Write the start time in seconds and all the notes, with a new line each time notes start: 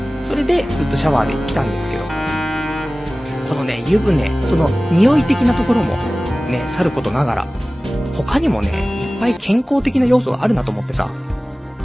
Already playing: G1 F3 A#3 D#4 G5
0.00 C3
0.50 A#2
0.69 F1, snare, hi-hat pedal
0.75 C#3
1.24 F3 A#3 D#4 G#4 C5
1.48 G#1 C3 A#4, brush sweep, snare
1.55 F3
2.09 D#3
2.27 G1, snare, hi-hat pedal
2.87 D3
3.06 A#1, brush sweep, snare
3.11 C3
3.85 C2, snare, hi-hat pedal
3.92 C3
4.41 G3 B3 D#4 F4 A#4, snare
4.66 G2 F3 B3 D#4, brush sweep, snare
4.71 F3
5.44 F2, snare, hi-hat pedal
6.00 G3 B3 D#4 F4 A#4, snare
6.24 D#2, brush sweep, snare
6.30 D#3
6.51 B1
6.77 G1, snare
7.03 C#2, snare, hi-hat pedal
7.60 snare
7.83 C2 G3 A#3 C4 D#4 F4 A#4 D5, brush sweep, snare
8.62 D#2, snare, hi-hat pedal
8.72 G3
9.25 F3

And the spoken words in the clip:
それでずっとシャワーで来たんですけど、このね、湯船、その匂い的なところも、ね、去ることながら、他にもね、いっぱい健康的な要素があるなと思ってさ。